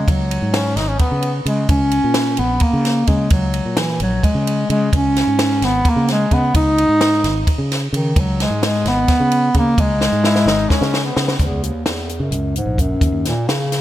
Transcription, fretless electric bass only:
0.08 C#2
0.42 G#2
0.76 G#1
1.11 C#3
1.46 C#3
1.69 C#2
2.04 A#2
2.39 A#1
2.73 C#3
3.08 C#3
3.31 C#2
3.65 A#2
4.00 A#1
4.34 C#3
4.70 C#3
4.93 C#2
5.27 G#2
5.62 G#1
5.96 C#3
6.31 C#3
6.55 C#2
6.88 G#2
7.24 G#1
7.58 C#3
7.93 C#3
8.16 C#2
8.50 G#2
8.85 G#1
9.20 C#3
9.55 C#3
9.78 C#2
10.12 G#2
10.46 G#1
10.81 C#3
11.17 C#3
11.39 C#2
11.51 C#2
12.20 C#3
12.31 C#2
12.66 A#1
13.01 D#2
13.12 D#2

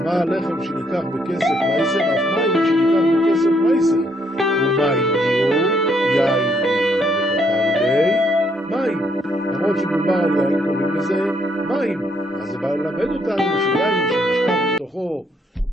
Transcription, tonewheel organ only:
Already playing: G3 D4 E4 B4
0.27 G3 C4 E4 A4
4.77 G3 D4 E4 B4
9.24 G3 D4 E4 B4
13.72 F#3 B3 D#4 A4

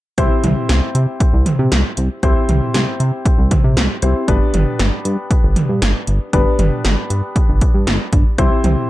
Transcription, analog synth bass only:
0.18 C2
0.44 C2
0.69 C2
0.95 C3
1.33 C2
1.59 C3
1.72 C2
1.97 C2
2.23 C2
2.49 C2
2.74 C2
3.00 C3
3.38 C2
3.64 C3
3.77 C2
4.03 C2
4.28 G1
4.54 G1
4.80 G1
5.05 G2
5.44 G1
5.69 G2
5.82 G1
6.08 G1
6.33 G1
6.59 G1
6.85 G1
7.10 G2
7.49 G1
7.74 G2
7.87 G1
8.13 G1
8.38 C2
8.64 C2

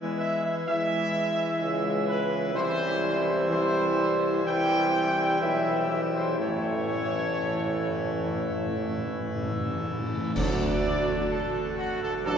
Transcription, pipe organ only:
Already playing: E3 G#3 E4 E5
2.54 E3 G3 E4 E5
6.39 E3 A3 E4 E5
10.35 D3 A3 F#4 A4

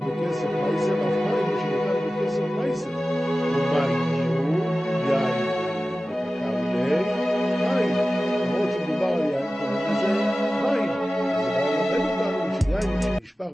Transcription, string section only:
Already playing: D#3 G#3 F#4 B4
2.82 E3 B3 G#4 C#5
4.45 A3 F#4 C#5
6.08 F#3 B3 G#4 D#5
9.35 G#3 C#4 B4 E5
10.98 F#3 A4 E5
12.61 B3 G#4 D#5

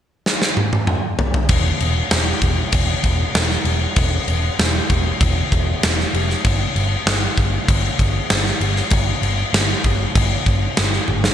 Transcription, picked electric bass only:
1.49 E1
1.81 E1
2.11 E1
2.41 E1
2.73 E1
3.03 E1
3.35 E1
3.65 E1
3.97 E1
4.28 E1
4.59 E1
4.90 E1
5.21 E1
5.52 E1
5.84 E1
6.14 F1
6.45 G1
6.76 G1
7.06 G1
7.38 G1
7.69 G1
7.99 G1
8.31 G1
8.61 G1
8.91 G1
9.22 G1
9.53 G1
9.84 G1
10.15 G1
10.46 G1
10.79 G1
11.09 G1

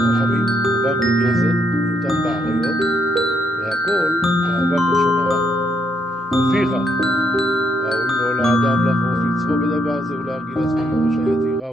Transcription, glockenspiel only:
Already playing: D#6
0.48 G6
0.65 D#6
1.02 A#6
2.10 D#6
2.63 G6
2.82 F6
3.17 F6
3.71 G6
3.88 F6
4.24 D#6
4.78 C6
4.95 C6
5.31 D#6
6.33 D#6
6.87 G6
7.03 F6
7.39 F6
7.92 G6
8.09 D#6
8.44 D6

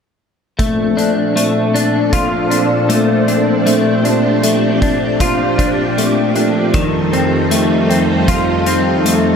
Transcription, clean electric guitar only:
0.59 A3
0.97 D4
1.36 A3
1.74 D4
2.13 F4
2.50 D4
2.89 A3
3.28 D4
3.66 A3
4.05 D4
4.43 A3
4.82 D4
5.21 F4
5.58 D4
5.98 A3
6.36 D4
6.74 D#3
7.13 C4
7.51 A3
7.90 C4
8.28 F4
8.67 C4
9.05 A3

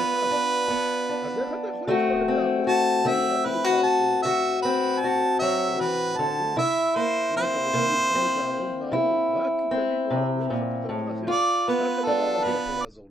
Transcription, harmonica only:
Already playing: B4
2.67 A5
3.09 E5
3.46 B4
3.83 A5
4.23 E5
4.62 B4
5.01 A5
5.39 E5
5.81 B4
6.18 A5
6.59 E5
6.96 C5
7.37 C5
11.31 D5
11.69 B4
12.05 A4
12.44 B4

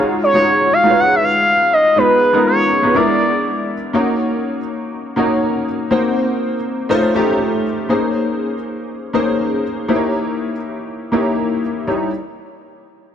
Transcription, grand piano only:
Already playing: G#3 D#4 F4 F#4 C#5
0.34 G#3 D#4 F4 F#4 C#5
0.83 G#3 D#4 F4 F#4 B4
0.90 C#5
1.96 G#3 B3 D#4 F4 B4
2.33 G#3 B3 D#4 F4 A#4
2.82 G#3 B3 D#4 F4 B4
2.95 G#3 B3 D4 E4 A#4
3.93 A#3 C#4 D#4 F#4 C#5
5.16 A#3 C#4 D#4 F#4 C#5
5.91 A#3 C4 D#4 F#4 C5
6.89 A3 C#4 D#4 F4 C5
7.15 A3 C#4 D#4 F4 G4
7.89 A#3 C#4 D#4 G#4 C5
9.13 A#3 C#4 D#4 G#4 C5
9.88 A#3 D#4 E4 G4 C5
9.95 C#5
11.12 A#3 D#4 E4 G4 C#5
11.87 G3 D#4 E4 C#5

